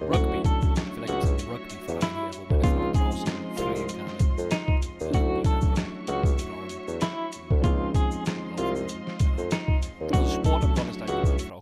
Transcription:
Already playing: upright piano C4 D#4, string section F4 C5 D#5 C6
0.00 bassoon D#2
0.10 bassoon D2, upright piano F#3 D4, clean electric guitar F#4, kick, closed hi-hat
0.14 upright piano A3 C#4, string section F#4 C#5 E5 C#6, shaker
0.19 upright piano E4
0.44 clean electric guitar A4, kick, closed hi-hat, shaker
0.61 kick, shaker
0.76 cross-stick, snare, closed hi-hat, shaker
1.07 bassoon C#2, clean electric guitar F#4, closed hi-hat, shaker
1.24 kick, shaker
1.38 closed hi-hat, shaker
1.70 closed hi-hat, shaker
1.88 bassoon E2, shaker
2.01 clean electric guitar E4, cross-stick, snare, closed hi-hat, shaker
2.32 closed hi-hat, shaker
2.50 bassoon D2, kick
2.60 upright piano F3 C#4, clean electric guitar F4, closed hi-hat
2.64 bassoon C#2, upright piano G#3 C4, string section F4 C5 D#5 C6, kick, shaker
2.69 upright piano D#4
2.94 clean electric guitar G#4, kick, closed hi-hat, shaker
3.11 shaker
3.26 cross-stick, snare, closed hi-hat, shaker
3.57 bassoon C2, clean electric guitar F4, closed hi-hat, shaker
3.76 shaker
3.88 closed hi-hat, shaker
4.07 snare
4.19 kick, closed hi-hat, shaker
4.38 bassoon F2, shaker
4.51 clean electric guitar D#4, cross-stick, snare, closed hi-hat, shaker
4.68 kick
4.82 closed hi-hat, shaker
5.00 bassoon D#2, shaker
5.10 bassoon D2, upright piano F#3 D4, string section F#4 C#5 E5 C#6, kick, closed hi-hat, shaker
5.14 upright piano A3 C#4, clean electric guitar F#4
5.19 upright piano E4
5.44 clean electric guitar A4, kick, closed hi-hat, shaker
5.61 kick, shaker
5.75 cross-stick, snare, closed hi-hat, shaker
6.07 bassoon C#2, clean electric guitar F#4, closed hi-hat, shaker
6.23 kick, shaker
6.38 closed hi-hat, shaker
6.69 closed hi-hat, shaker
6.88 bassoon E2, shaker
7.01 clean electric guitar E4, cross-stick, snare, closed hi-hat, shaker
7.32 closed hi-hat, shaker
7.50 bassoon D2, kick
7.60 upright piano F3 C#4, closed hi-hat
7.64 bassoon C#2, upright piano G#3 C4, clean electric guitar F4, string section F4 C5 D#5 C6, kick, shaker
7.69 upright piano D#4
7.94 clean electric guitar G#4, kick, closed hi-hat, shaker
8.11 shaker
8.25 cross-stick, snare, closed hi-hat, shaker
8.58 bassoon C2, clean electric guitar F4, closed hi-hat, shaker
8.76 shaker
8.88 closed hi-hat, shaker
9.07 snare
9.19 kick, closed hi-hat, shaker
9.38 bassoon F2, shaker
9.51 clean electric guitar D#4, cross-stick, snare, closed hi-hat, shaker
9.68 kick
9.82 closed hi-hat, shaker
10.00 bassoon D#2
10.10 bassoon D2, upright piano F#3 D4, clean electric guitar F#4, kick, closed hi-hat, shaker
10.14 upright piano A3 C#4, string section F#4 C#5 E5 C#6
10.19 upright piano E4
10.44 clean electric guitar A4, kick, closed hi-hat, shaker
10.61 kick, shaker
10.76 cross-stick, snare, closed hi-hat, shaker
11.07 bassoon C#2, clean electric guitar F#4, closed hi-hat, shaker
11.23 kick, shaker
11.38 closed hi-hat, shaker

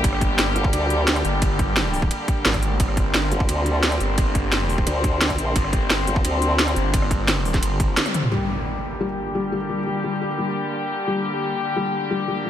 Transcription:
Already playing: string section D3 G3 A#3 G4
0.04 detuned saw bass G1, kick, closed hi-hat, ride bell
0.13 cross-stick
0.21 kick, closed hi-hat
0.38 detuned saw bass G1, snare, closed hi-hat, ride bell
0.56 wobble bass G1, closed hi-hat
0.64 kick
0.73 wobble bass D2, closed hi-hat, ride bell
0.90 closed hi-hat
1.08 snare, closed hi-hat, ride bell
1.16 cross-stick, closed hi-hat
1.25 detuned saw bass G1, closed hi-hat
1.42 kick, closed hi-hat, ride bell
1.59 kick, closed hi-hat
1.76 snare, closed hi-hat, ride bell
1.94 open hi-hat
2.02 kick
2.11 closed hi-hat, ride bell
2.28 kick, closed hi-hat
2.45 detuned saw bass G#1, snare, closed hi-hat, ride bell
2.54 kick, cross-stick, closed hi-hat
2.63 closed hi-hat
2.80 detuned saw bass G1, string section C4, kick, closed hi-hat, ride bell
2.88 cross-stick
2.97 kick, closed hi-hat
3.14 detuned saw bass G1, snare, closed hi-hat, ride bell
3.32 wobble bass G1, closed hi-hat
3.40 kick
3.49 wobble bass D2, closed hi-hat, ride bell
3.66 closed hi-hat
3.83 snare, closed hi-hat, ride bell
3.92 cross-stick, closed hi-hat
4.00 detuned saw bass G1, closed hi-hat
4.18 kick, closed hi-hat, ride bell
4.35 kick, closed hi-hat
4.52 snare, closed hi-hat, ride bell
4.69 open hi-hat
4.78 kick
4.87 wobble bass D2, closed hi-hat, ride bell
5.04 kick, closed hi-hat
5.21 snare, closed hi-hat, ride bell
5.30 kick, cross-stick, closed hi-hat
5.38 wobble bass A#1, closed hi-hat
5.56 detuned saw bass G1, kick, closed hi-hat, ride bell
5.64 cross-stick
5.73 kick, closed hi-hat
5.90 detuned saw bass G1, snare, closed hi-hat, ride bell
6.07 wobble bass G1, closed hi-hat
6.16 kick
6.25 wobble bass D2, closed hi-hat, ride bell
6.42 closed hi-hat
6.59 snare, closed hi-hat, ride bell
6.68 cross-stick, closed hi-hat
6.76 detuned saw bass G1, closed hi-hat
6.94 kick, closed hi-hat, ride bell
7.02 cross-stick
7.11 kick, closed hi-hat
7.28 snare, closed hi-hat, ride bell
7.45 open hi-hat
7.54 kick, snare, closed hi-hat
7.63 detuned saw bass G1, closed hi-hat, ride bell
7.80 kick, closed hi-hat
7.97 snare, closed hi-hat, ride bell
8.06 cross-stick, closed hi-hat, high tom
8.14 closed hi-hat, mid tom
8.23 mid tom
8.32 string section D3 G3 A#3 G4, felt piano G3, impact
9.00 felt piano G3
9.35 felt piano G3
9.52 felt piano G3
9.70 felt piano G3
9.87 felt piano G3
10.04 felt piano G3
10.21 felt piano G4
10.38 felt piano G3
11.07 felt piano G3
11.76 felt piano G3
12.11 felt piano G3
12.28 felt piano G3
12.45 felt piano G3

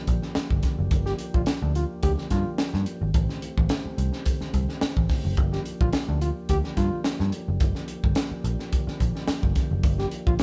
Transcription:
Already playing: tonewheel organ F3 A#3 D4 G4
0.07 picked electric bass A#1, kick, closed hi-hat
0.22 snare
0.35 muted picked electric bass stroke, snare, closed hi-hat
0.51 picked electric bass G1, kick
0.63 kick, snare, closed hi-hat
0.79 picked electric bass F#1
0.91 picked electric bass G1, kick, closed hi-hat
1.06 trombone G4, snare
1.19 closed hi-hat
1.34 picked electric bass A#1, trombone F4, kick
1.46 muted picked electric bass stroke, snare, closed hi-hat
1.62 picked electric bass D2, trombone D4
1.75 trombone F4, closed hi-hat
2.03 picked electric bass D2, trombone G4, kick, closed hi-hat
2.18 snare
2.30 picked electric bass G2, trombone F4, kick, snare, closed hi-hat
2.58 snare, closed hi-hat
2.73 picked electric bass G2, snare
2.86 closed hi-hat
3.01 picked electric bass G#1
3.14 picked electric bass A1, tonewheel organ E3 A3 C4 G4, kick, closed hi-hat
3.29 snare
3.42 closed hi-hat
3.58 picked electric bass A1, kick
3.69 snare, closed hi-hat
3.85 muted picked electric bass stroke
3.98 picked electric bass C2, closed hi-hat
4.13 snare
4.26 kick, closed hi-hat
4.41 muted picked electric bass stroke, snare
4.54 picked electric bass C2, kick, closed hi-hat
4.69 snare
4.81 muted picked electric bass stroke, snare, closed hi-hat
4.97 picked electric bass A1, kick
5.09 kick, snare, open hi-hat
5.25 picked electric bass F#1
5.37 picked electric bass G1, tonewheel organ F3 A#3 D4, kick, closed hi-hat
5.52 trombone G4, snare
5.65 closed hi-hat
5.81 picked electric bass A#1, trombone F4, kick
5.93 muted picked electric bass stroke, snare, closed hi-hat
6.08 picked electric bass D2, trombone D4
6.21 trombone F4, closed hi-hat
6.49 picked electric bass D2, trombone G4, kick, closed hi-hat
6.64 snare
6.77 picked electric bass G2, trombone F4, kick, snare, closed hi-hat
7.04 snare, closed hi-hat
7.20 picked electric bass G2, snare
7.32 closed hi-hat
7.48 picked electric bass F#1
7.60 picked electric bass G1, kick, closed hi-hat
7.75 snare
7.88 closed hi-hat
8.04 picked electric bass G1, kick
8.15 snare, closed hi-hat
8.31 muted picked electric bass stroke
8.44 picked electric bass A#1, closed hi-hat
8.59 snare
8.72 kick, closed hi-hat
8.87 muted picked electric bass stroke, snare
9.00 picked electric bass A#1, kick, closed hi-hat
9.16 snare
9.28 muted picked electric bass stroke, snare, closed hi-hat
9.43 picked electric bass G1, kick
9.55 kick, snare, closed hi-hat
9.71 picked electric bass F#1
9.83 picked electric bass G1, kick, closed hi-hat
9.99 trombone G4, snare
10.11 closed hi-hat
10.26 picked electric bass A#1, trombone F4, kick
10.39 closed hi-hat

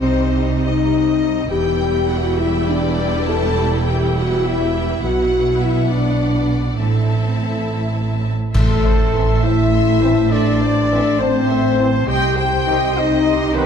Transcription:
Already playing: double bass section C2, cello section C3, viola section G3 D#4, french horn section C4, violin section C5 D#5
0.62 french horn section D#4, violin section D#5
1.50 double bass section E1, cello section E2, viola section G3 E4, french horn section G4, violin section B4 G5
2.09 french horn section F#4, violin section F#5
2.39 french horn section E4, violin section E5
2.68 french horn section D4, violin section D5
3.27 french horn section A4, violin section A5
3.87 french horn section G4, violin section G5
4.15 french horn section F#4, violin section F#5
4.45 french horn section E4, violin section E5
5.03 double bass section B1, cello section B2, viola section B3, french horn section F#4, violin section B4 F#5
5.61 french horn section E4, violin section E5
5.91 french horn section D4, viola section D4, violin section D5
6.78 double bass section A1, cello section A2, french horn section A3, viola section C4 E4, violin section A4 E5 A5
8.54 double bass section A1, timpani A2, cello section A2, french horn section A3, violin section A4 C6, trumpet section A4, flute A4, viola section A4 E5, concert bass drum, crash
8.84 viola section C5, violin section A5
9.13 trombone section E3 C4, viola section A4 E5, violin section C6
9.42 french horn section E4, viola section C5, violin section E5 A5, flute E5, trumpet section E5
9.72 viola section A4 E5, violin section C6
10.01 trombone section E3 C4, viola section C5, violin section A5
10.30 french horn section D4, viola section A4 E5, flute D5, trumpet section D5, violin section D5 C6
10.60 viola section C5, violin section A5
10.90 trombone section E3 C4, viola section A4 E5, violin section C6
11.18 french horn section C4, viola section C5, violin section C5 A5, trumpet section C5, flute D5
11.23 flute C5
11.47 viola section A4 E5, violin section C6
11.78 trombone section E3 C4, viola section C5, violin section A5
12.07 double bass section C2, cello section C3, viola section G4 D#5, french horn section G4, flute G5, violin section G5 C6, trumpet section G5
12.37 french horn section G4, viola section C5, flute G5, violin section G5, trumpet section G5
12.66 trombone section D#3 C4, viola section G4 D#5, violin section C6
12.95 french horn section D#4, viola section C5, flute D#5, violin section D#5 G5, trumpet section D#5
13.25 viola section G4 D#5, violin section C6
13.54 trombone section D#3 C4, french horn section B3, violin section B4 G5, flute B4, trumpet section B4, viola section C5

